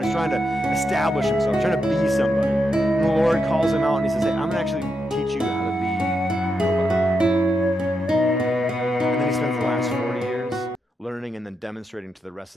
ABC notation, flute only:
X:1
M:9/8
L:1/8
Q:3/8=67
K:C#m
V:1 name="Flute"
f4 e d c3 | d2 e4 z3 | f4 e2 c3 | d2 f4 z3 |]